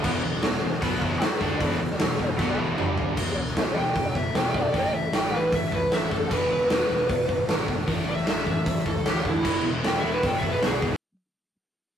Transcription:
<<
  \new Staff \with { instrumentName = "Lead electric guitar" } { \time 4/4 \key a \major \tempo 4 = 153 r1 | r1 | r4. g''4 e''8 g''8 d''8 | g''8 e''8 g''8 b'8 e''8 b'8 e''8 a'8 |
b'8 b'2. r8 | r8 e''2 a'8 g'8 e'8~ | e'8 r8 \tuplet 3/2 { g''8 e''8 b'8 g''8 e''8 b'8 } gis'8 r8 | }
  \new Staff \with { instrumentName = "Distorted electric guitar" } { \clef bass \time 4/4 \key a \major <e, b, e>8 <e, b,>8 <e, b,>8 <e, b,>8 <b, fis b>8 <e, b, e>8 r8 <d a d'>8 | <e, b, e>8 <e, b,>8 <e, b,>8 <e, b,>8 <b, fis b>8 <e, b, e>8 <g, d g>4 | <e, b, e>8 <e, b,>8 <e, b,>8 <e, b,>8 <e, b,>8 <e, b,>8 <e, b,>8 <e, b,>8 | <a, e a>8 <a, e>8 <a, e>8 <a, e>8 <a, e>8 <a, e>8 <a, e>8 <a, e>8 |
<e, b, e>8 <e, b,>8 <e, b,>8 <e, b,>8 <e, b,>8 <e, b,>8 <e, b,>8 <e, b,>8 | <a, e a>8 <a, e>8 <a, e>8 <a, e>8 <a, e>8 <a, e>8 <a, e>8 <a, e>8 | <e, b, e>8 <e, b,>8 <e, b,>8 <e, b,>8 <e, b,>8 <e, b,>8 <e, b,>8 <e, b,>8 | }
  \new Staff \with { instrumentName = "Distorted electric guitar" } { \clef bass \time 4/4 \key a \major <e, b, e>8 <e, b,>8 <e, b,>8 <e, b,>8 <b, fis b>8 <e, b, e>8 r8 <d a d'>8 | <e, b, e>8 <e, b,>8 <e, b,>8 <e, b,>8 <b, fis b>8 <e, b, e>8 <g, d g>4 | r1 | r1 |
r1 | r1 | <e gis b e'>4. <e gis b e'>2~ <e gis b e'>8 | }
  \new Staff \with { instrumentName = "Overdriven electric guitar" } { \clef bass \time 4/4 \key a \major <e, b, e>8 <e, b,>8 <e, b,>8 <e, b,>8 <b, fis b>8 <e, b, e>8 r8 <d a d'>8 | <e, b, e>8 <e, b,>8 <e, b,>8 <e, b,>8 <b, fis b>8 <e, b, e>8 <g, d g>4 | <e, b, e>8 <e, b,>8 <e, b,>8 <e, b,>8 <e, b,>8 <e, b,>8 <e, b,>8 <e, b,>8 | <a, e a>8 <a, e>8 <a, e>8 <a, e>8 <a, e>8 <a, e>8 <a, e>8 <a, e>8 |
<e, b, e>8 <e, b,>8 <e, b,>8 <e, b,>8 <e, b,>8 <e, b,>8 <e, b,>8 <e, b,>8 | <a, e a>8 <a, e>8 <a, e>8 <a, e>8 <a, e>8 <a, e>8 <a, e>8 <a, e>8 | <e, b, e>8 <e, b,>8 <e, b,>8 <e, b,>8 <e, b,>8 <e, b,>8 <e, b,>8 <e, b,>8 | }
  \new Staff \with { instrumentName = "Picked electric bass" } { \clef bass \time 4/4 \key a \major e,,8 e,,8 e,,8 e,,8 b,,8 e,,8 r8 d,8 | e,,8 e,,8 e,,8 e,,8 b,,8 e,,8 g,,4 | e,,8 e,,8 e,,8 e,,8 e,,8 gis,,8 e,,4 | a,,8 a,,8 a,,8 a,,8 a,,8 cis,8 a,,4 |
e,,8 e,,8 e,,8 e,,8 e,,8 gis,,8 gis,,4 | a,,8 a,,8 a,,8 a,,8 a,,8 cis,8 d,4 | e,,8 e,,8 e,,8 e,,8 e,,8 gis,,8 b,,4 | }
  \new DrumStaff \with { instrumentName = "Drums" } \drummode { \time 4/4 <cymc bd>8. sn16 <hho sn>4 <hho bd>8 bd8 <hho sn>8 bd8 | <hho bd>16 sn8 sn16 <hho sn>8 bd8 <bd sn>4 toml8 tomfh8 | <cymc bd>8. sn16 <hho sn>4 <hho bd>8 bd8 <hho sn>8 bd8 | <hho bd>4 <hho sn>4 <hho bd>8 bd8 <hho sn>8 bd8 |
<cymc bd>8. sn16 <hho sn>4 <hho bd>8 bd8 <hho sn>8 bd8 | <hho bd>16 sn8 sn16 <hho sn>8 bd8 <hho bd>8 bd8 <hho sn>8 bd8 | <cymc bd>4 <hho sn>4 <hho bd>8 bd8 <hho sn>8 bd8 | }
>>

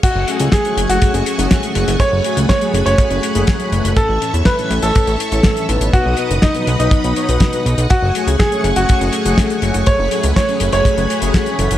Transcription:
<<
  \new Staff \with { instrumentName = "String machine" } { \time 4/4 \key fis \minor \tempo 4 = 122 << { cis'''1 | b''1 | cis'''1 | dis'''1 |
cis'''1 | b''1 | } \\ { <a fis'' gis''>1~ | <a fis'' gis''>1 | <a' cis'' e''>1 | <b' dis'' fis''>1 |
<a gis''>1~ | <a gis''>1 | } >> }
  \new Staff \with { instrumentName = "Grand piano" } { \time 4/4 \key fis \minor fis'8. r16 gis'8 r16 fis'2 r16 | cis''8. r16 cis''8 r16 cis''2 r16 | a'8. r16 b'8 r16 a'2 r16 | fis'8. r16 dis'8 r16 dis'2 r16 |
fis'8. r16 gis'8 r16 fis'2 r16 | cis''8. r16 cis''8 r16 cis''2 r16 | }
  \new Staff \with { instrumentName = "Analog polysynth" } { \time 4/4 \key fis \minor r8 <fis a cis' gis'>16 r8 <fis a cis' gis'>8. <fis a cis' gis'>8. <fis a cis' gis'>8. <fis a cis' gis'>8~ | <fis a cis' gis'>8 <fis a cis' gis'>16 r8 <fis a cis' gis'>8. <fis a cis' gis'>8. <fis a cis' gis'>8. <a, e a cis' a'>8~ | <a, e a cis' a'>8 <a, e a cis' a'>16 r8 <a, e a cis' a'>8. <a, e a cis' a'>8. <a, e a cis' a'>8. <b, fis b dis' b'>8~ | <b, fis b dis' b'>8 <b, fis b dis' b'>16 r8 <b, fis b dis' b'>8. <b, fis b dis' b'>8 <b, fis b dis' cis''>16 <b, fis b dis' b'>8 <b, fis b dis' b'>16 r8 |
r8 <fis a cis' gis'>16 r8 <fis a cis' gis'>8. <fis a cis' gis'>8. <fis a cis' gis'>8. <fis a cis' gis'>8~ | <fis a cis' gis'>8 <fis a cis' gis'>16 r8 <fis a cis' gis'>8. <fis a cis' gis'>8. <fis a cis' gis'>8. <a, e a cis' a'>8 | }
  \new Staff \with { instrumentName = "Analog synth bass" } { \clef bass \time 4/4 \key fis \minor r16 fis,,16 r16 cis,16 r8 fis,,16 fis,,16 r16 fis,,16 r16 fis,,16 r8 fis,,16 fis,,16 | r16 fis,,16 r16 cis,16 r8 fis,,16 fis,,16 r16 fis,,16 r16 fis,,16 r8 fis,,16 fis,,16 | r16 a,,16 r16 e,16 r8 a,,16 a,,16 r16 a,,16 r16 a,,16 r8 a,,16 a,,16 | r16 b,,16 r16 fis,,16 r8 b,,16 b,,16 r16 b,,16 r16 b,,16 r8 b,,16 b,,16 |
r16 fis,,16 r16 cis,16 r8 fis,,16 fis,,16 r16 fis,,16 r16 fis,,16 r8 fis,,16 fis,,16 | r16 fis,,16 r16 cis,16 r8 fis,,16 fis,,16 r16 fis,,16 r16 fis,,16 r8 fis,,16 fis,,16 | }
  \new DrumStaff \with { instrumentName = "Drums" } \drummode { \time 4/4 <cymc hh bd>8 hh16 hh16 <hh bd sn>16 hh16 hh16 hh16 <hh bd>16 hh16 hh16 hh16 <hh bd sn>16 hh16 hh16 hh16 | <hh bd>8 hh16 hh16 <hh bd sn>16 hh16 hh16 hh16 <hh bd>16 hh16 hh16 hh16 <hh bd sn>16 hh16 hh16 hh16 | <hh bd>8 hh16 hh16 <hh bd sn>16 hh16 hh16 hh16 <hh bd>16 hh16 hh16 hh16 <hh bd sn>16 hh16 hh16 hh16 | <hh bd>8 hh16 hh16 <hh bd sn>16 hh16 hh16 hh16 <hh bd>16 hh16 hh16 hh16 <hh bd sn>16 hh16 hh16 hh16 |
<hh bd>8 hh16 hh16 <hh bd sn>16 hh16 hh16 hh16 <hh bd>16 hh16 hh16 hh16 <hh bd sn>16 hh16 hh16 hh16 | <hh bd>8 hh16 hh16 <hh bd sn>16 hh16 hh16 hh16 <hh bd>16 hh16 hh16 hh16 <hh bd sn>16 hh16 hh16 hh16 | }
>>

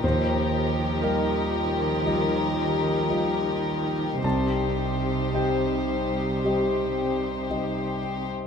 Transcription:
<<
  \new Staff \with { instrumentName = "Violin section" } { \time 4/4 \key c \dorian \tempo 4 = 57 <g' bes'>1 | <g' c''>1 | }
  \new Staff \with { instrumentName = "Grand piano" } { \time 4/4 \key c \dorian << { c''4 bes'4 r2 | a''4 g''2~ g''8 r8 | } \\ { ees,4 <g f' ees''>4 <g f' ees''>4 <g f' ees''>4 | c,4 <g g' ees''>4 <g g' ees''>4 <g g' ees''>4 | } >> }
  \new Staff \with { instrumentName = "Viola section" } { \time 4/4 \key c \dorian <f ees'>1 | <g ees'>1 | }
  \new Staff \with { instrumentName = "Cello section" } { \clef bass \time 4/4 \key c \dorian ees1 | c1 | }
>>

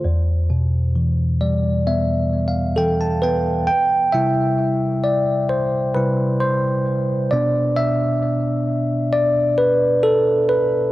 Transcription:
<<
  \new Staff \with { instrumentName = "Tine electric piano" } { \time 4/4 \key c \major \tempo 4 = 66 << { r4. d''8 \tuplet 3/2 { e''4 f''8 } g''16 a''16 g''8 | r1 | r1 | } \\ { r2. a'8 b'8 | g''8 e''4 d''8 c''8 b'8 c''8. r16 | d''8 e''4. d''8 b'8 a'8 b'8 | } >> }
  \new Staff \with { instrumentName = "Tine electric piano" } { \clef bass \time 4/4 \key c \major e,8 b,8 e8 g8 b4 e8 b8 | r8 <c g e'>4. r8 <c g e'>8 r4 | <b, b d'>8 r2. r8 | }
>>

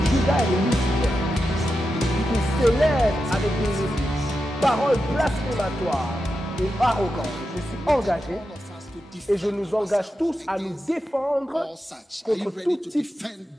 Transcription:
<<
  \new Staff \with { instrumentName = "Overdriven electric guitar" } { \time 4/4 \key e \dorian \tempo 4 = 92 <e g b e'>4 <e g b e'>4 <e g b e'>8 <g b e'>8 <e g b e'>4 | <d a d' fis'>4 <d a d' fis'>4 <d a d' fis'>8 <a d' fis'>8 <d a d' fis'>4 | <a, e g cis' e'>4 <e g cis' e'>4 <a, e g cis' e'>8 <g cis' e'>8 <e g cis' e'>4 | <c g c' e'>4 <c g c' e'>4 <c g c' e'>8 <g c' e'>8 <c g c' e'>4 |
<e g b e'>4 <e g b e'>4 <e g b e'>8 <g b e'>8 <e g b e'>4 | }
  \new Staff \with { instrumentName = "Overdriven electric guitar" } { \time 4/4 \key e \dorian <e, b, e g b g'>8 <e g b g'>8 <e g b g'>8 <e g b g'>8 <e, b, e g b g'>8 <e g b g'>8 <e g b g'>8 <e g b g'>8 | <d a d' fis'>8 <a d' fis'>8 <d a d' fis'>8 <a d' fis'>8 <d a d' fis'>8 <a d' fis'>8 <d a d' fis'>8 <a d' fis'>8 | <a, e g cis' e'>8 <g cis' e'>8 <e g cis' e'>8 <g cis' e'>8 <a, e g cis' e'>8 <g cis' e'>8 <e g cis' e'>8 <g cis' e'>8 | <c e g c' e'>8 <g c' e'>8 <e g c' e'>8 <g c' e'>8 <c e g c' e'>8 <g c' e'>8 <e g c' e'>8 <g c' e'>8 |
<e, b, e g b e'>8 <e g b e'>8 <e g b e'>8 <e g b e'>8 <e, b, e g b e'>8 <e g b e'>8 <e g b e'>8 <e g b e'>8 | }
  \new Staff \with { instrumentName = "Fingered electric bass" } { \clef bass \time 4/4 \key e \dorian e,4 b,,4 e,4 b,,8 cis,8 | d,4 a,,4 d,4. b,,8 | a,,4 e,4 a,,4. a,,8 | c,4 g,4 c,4. c,8 |
e,4 b,,4 e,4. e,8 | }
  \new DrumStaff \with { instrumentName = "Drums" } \drummode { \time 4/4 <bd cymr>8 cymr8 <cymr sn>8 <bd cymr>8 <bd cymr>8 cymr8 <cymr sn>8 cymr8 | <bd cymr>8 <bd cymr>8 <cymr sn>8 <bd cymr>8 <bd cymr>8 cymr8 <cymr sn>8 cymr8 | <bd cymr>8 cymr8 <cymr sn>8 <bd cymr>8 <bd cymr>8 cymr8 <cymr sn>8 cymr8 | <bd cymr>8 <bd cymr>8 cymr8 <bd cymr>8 <bd cymr>8 cymr8 cymr8 cymr8 |
<bd cymr>8 cymr8 cymr8 <bd cymr>8 <bd sn>8 sn16 sn16 sn8 sn16 sn16 | }
>>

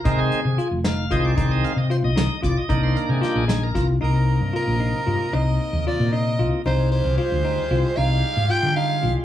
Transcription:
<<
  \new Staff \with { instrumentName = "Soprano saxophone" } { \time 5/8 \key c \minor \tempo 4 = 114 r2 r8 | r2 r8 | r2 r8 | bes'4 bes'4. |
ees''4 d''8 ees''8. r16 | c''8 c''8 c''4. | f''4 g''8 f''8. r16 | }
  \new Staff \with { instrumentName = "Tonewheel organ" } { \time 5/8 \key c \minor bes'16 aes'4 r16 f''8 ees''16 d''16~ | d''16 ees''16 f''16 ees''16 c''16 ees''8. d''16 ees''16~ | ees''16 c''16 bes'16 aes'16 g'16 aes'8 bes'8 r16 | <c bes ees'>2~ <c bes ees'>8~ |
<c bes ees'>2~ <c bes ees'>8 | <g aes f'>2~ <g aes f'>8~ | <g aes f'>2~ <g aes f'>8 | }
  \new Staff \with { instrumentName = "Tonewheel organ" } { \clef bass \time 5/8 \key c \minor <ees aes c'>8 r4. <ees aes c'>8 | <ees aes c'>8 r2 | <ees bes d'>4. r4 | r2 r8 |
r2 r8 | r2 r8 | r2 r8 | }
  \new Staff \with { instrumentName = "Tine electric piano" } { \time 5/8 \key c \minor ees'4 f'8 ees'8 f'8 | ees'4 f'8 ees'8 f'8 | ees'4 f'8 ees'8 f'8 | ees'4 f'8 ees'8 f'8 |
ees'4 f'8 ees'8 f'8 | ees'4 f'8 ees'8 f'8 | ees'4 f'8 ees'8 f'8 | }
  \new Staff \with { instrumentName = "Fretless electric bass" } { \clef bass \time 5/8 \key c \minor c8 r16 c16 r16 f,,8. c,8 | c,8 r16 c8 c,8 r16 c,16 r16 | c,8 r16 c16 r16 bes,,8. c,8 | c,8. g,16 r16 bes,,8 r16 g,16 r16 |
c,8 r16 ees,16 r16 bes,8. c,16 r16 | c,8. c,16 r16 d,8 r16 c,16 r16 | c,8 r16 aes,16 r16 d8. c,16 r16 | }
  \new DrumStaff \with { instrumentName = "Drums" } \drummode { \time 5/8 <hh bd>8 hh8 hh8 <hh sn>8 <hh bd>8 | <hh bd>8 hh8 hh8 <hh sn>8 <hh bd sn>8 | <hh bd>8 hh8 <hh sn>8 <hh sn>8 <hh bd sn>8 | r4. r4 |
r4. r4 | r4. r4 | r4. r4 | }
>>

